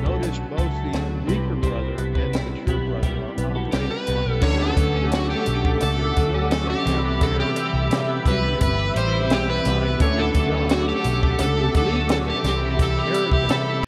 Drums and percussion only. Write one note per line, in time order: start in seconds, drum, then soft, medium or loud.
0.06 kick medium
0.23 closed hi-hat medium
0.58 kick medium
0.58 closed hi-hat medium
0.93 snare loud
0.93 closed hi-hat medium
1.29 closed hi-hat medium
1.63 kick medium
1.63 closed hi-hat medium
1.98 closed hi-hat medium
2.15 kick medium
2.33 snare loud
2.33 closed hi-hat medium
2.67 kick medium
2.67 closed hi-hat medium
3.03 kick loud
3.03 closed hi-hat medium
3.38 closed hi-hat medium
3.72 snare loud
3.72 closed hi-hat medium
4.07 closed hi-hat medium
4.41 kick loud
4.41 crash medium
4.77 kick loud
4.77 closed hi-hat medium
5.12 snare loud
5.12 closed hi-hat medium
5.46 closed hi-hat medium
5.65 kick loud
5.81 closed hi-hat loud
6.17 kick loud
6.17 closed hi-hat medium
6.51 snare loud
6.51 closed hi-hat medium
6.87 snare soft
6.87 closed hi-hat medium
7.21 kick loud
7.21 closed hi-hat loud
7.56 closed hi-hat loud
7.91 snare loud
7.91 closed hi-hat medium
8.26 kick loud
8.26 closed hi-hat medium
8.61 kick loud
8.61 closed hi-hat loud
8.96 closed hi-hat medium
9.30 snare loud
9.30 closed hi-hat medium
9.65 snare soft
9.65 closed hi-hat medium
10.00 kick loud
10.00 closed hi-hat loud
10.35 kick loud
10.35 closed hi-hat medium
10.69 snare loud
10.69 closed hi-hat medium
11.04 closed hi-hat medium
11.23 kick loud
11.39 closed hi-hat loud
11.75 kick loud
11.75 closed hi-hat medium
12.09 snare loud
12.09 closed hi-hat medium
12.44 snare soft
12.44 closed hi-hat medium
12.79 kick loud
12.79 closed hi-hat loud
13.14 closed hi-hat medium
13.31 kick medium
13.49 snare loud
13.49 closed hi-hat medium